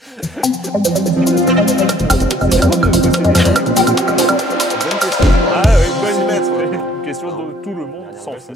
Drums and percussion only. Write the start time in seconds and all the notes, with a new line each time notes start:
0.23 cabasa
0.44 cabasa
0.53 cabasa
0.64 cabasa
0.85 cabasa
0.96 cabasa
1.06 cabasa
1.27 cabasa
1.37 cabasa
1.47 cabasa
1.68 cabasa
1.78 cabasa
1.89 kick, closed hi-hat, cabasa, high woodblock
1.99 closed hi-hat, cabasa
2.10 open hi-hat, cabasa, high woodblock
2.20 closed hi-hat, cabasa
2.30 kick, closed hi-hat, cabasa
2.41 cabasa, high woodblock
2.52 open hi-hat, cabasa
2.62 closed hi-hat, cabasa, high woodblock
2.72 kick, closed hi-hat, cabasa
2.83 cabasa, high woodblock
2.93 open hi-hat, cabasa
3.03 closed hi-hat, cabasa
3.13 kick, closed hi-hat, cabasa, high woodblock
3.24 closed hi-hat, cabasa
3.35 open hi-hat, cabasa, high woodblock
3.45 closed hi-hat, cabasa
3.56 kick, closed hi-hat, cabasa, high woodblock
3.66 closed hi-hat, cabasa
3.76 open hi-hat, cabasa
3.87 closed hi-hat, cabasa, high woodblock
3.97 kick, closed hi-hat, cabasa
4.08 cabasa, high woodblock
4.18 open hi-hat, cabasa
4.28 closed hi-hat, cabasa, high woodblock
4.39 kick, closed hi-hat, cabasa
4.50 cabasa
4.60 kick, open hi-hat, cabasa, high woodblock
4.70 closed hi-hat, cabasa
4.81 kick, closed hi-hat, cabasa, high woodblock
4.91 kick, closed hi-hat, cabasa
5.01 kick, open hi-hat, cabasa, high woodblock
5.12 kick, closed hi-hat, cabasa
5.22 kick, snare
5.64 kick, crash